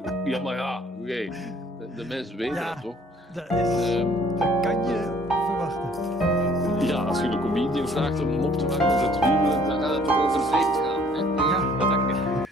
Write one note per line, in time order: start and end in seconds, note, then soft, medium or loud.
0.04 3.47 F#2 soft
0.04 2.42 D#5 medium
1.28 3.52 C#3 soft
2.44 3.47 F#5 soft
2.44 3.49 C#6 soft
2.50 3.51 F#6 soft
2.50 3.52 A6 soft
3.50 6.17 A#1 soft
3.50 6.18 A#2 soft
3.50 4.39 C#5 medium
3.50 4.42 F5 medium
3.74 4.11 F3 soft
3.97 4.33 G3 soft
4.20 4.56 C#4 soft
4.41 4.79 F4 soft
4.41 5.27 C#5 medium
4.41 5.29 G5 medium
4.64 5.00 A#4 soft
4.87 5.23 G4 soft
5.09 5.45 A#4 soft
5.30 5.67 G4 soft
5.30 6.17 G5 medium
5.30 6.21 A#5 medium
5.54 5.90 A#4 soft
5.76 6.12 F4 soft
5.98 6.21 G3 soft
6.20 7.92 F1 soft
6.20 7.93 F2 medium
6.20 8.35 C5 medium
6.20 8.38 D#5 medium
6.45 6.80 C3 soft
6.66 7.02 G#3 soft
6.88 7.23 C4 soft
7.09 7.45 F4 medium
7.09 7.92 G#5 soft
7.09 7.93 C6 soft
7.15 7.95 F6 soft
7.15 7.97 G6 soft
7.32 7.67 G4 medium
7.52 7.87 G#4 medium
7.75 7.97 G4 soft
7.97 8.78 D#2 medium
8.18 8.51 A#2 soft
8.39 8.72 F#3 soft
8.60 8.81 C#4 soft
8.80 11.35 C2 medium
8.80 9.20 C5 medium
8.80 9.23 F5 loud
9.03 9.36 G2 medium
9.22 9.58 G3 medium
9.22 10.07 D#5 medium
9.22 10.08 G5 medium
9.44 9.80 C4 soft
9.66 10.02 D#4 medium
9.87 10.23 A#4 medium
10.08 10.45 G4 medium
10.08 10.51 G5 medium
10.08 10.53 C6 loud
10.32 10.66 A#4 medium
10.53 10.88 G4 medium
10.53 11.35 G5 medium
10.53 11.38 A#5 loud
10.75 11.09 A#4 medium
10.97 11.31 D#4 medium
11.18 11.39 G3 medium
11.38 12.45 C2 medium
11.38 11.78 C6 medium
11.38 11.79 D#6 loud
11.61 11.94 C3 medium
11.80 12.16 G3 medium
11.80 12.45 C6 medium
11.80 12.45 D#6 loud
12.03 12.37 C4 soft
12.26 12.45 F4 medium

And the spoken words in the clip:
ja, maar ja. De, de, mensen weten ja, dat toch? Dat, is, um, dat kan je dat, verwachten. Ja, als je een comedian vraagt om hem op te maken over het huwelijk, dan gaat het toch over vreemd gaan. Hè? Ja, Wat dacht je?